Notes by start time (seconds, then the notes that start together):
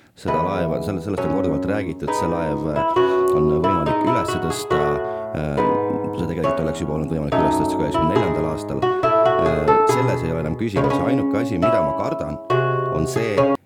0.28 E2 G#3 B3
1.17 F#2 C#4
2.07 G#2 B3 D#4
2.76 E4
2.96 F#2 B3 F#4
3.64 E4
3.86 G#2 D#4
4.07 E4
4.28 F#4
4.50 G#4
4.70 A2 F#4
5.57 G#2 B3
6.44 E2 C#4
7.32 F#2 A3 D#4
7.94 E4
8.15 G#2 G#3 G#4
8.82 F#4
9.03 A2 E4
9.25 F#4
9.46 G#4
9.68 A4
9.89 B2 G#4
10.76 C#3 G#3 C#4
10.84 B3
10.90 C#4
11.62 C#4 E4
12.50 C3 G#3 F#4
13.16 G#4
13.37 C#3 G#3 C#4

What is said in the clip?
seda laeva, selle, sellest on korduvalt räägitud, see laev on võimalik üles tõsta. see tegelikult oleks juba olnud võimalik üles tõsta kaheksakümne neljandal aastal. selles ei ole enam küsimus, ainuke asi, mida ma kardan, on see,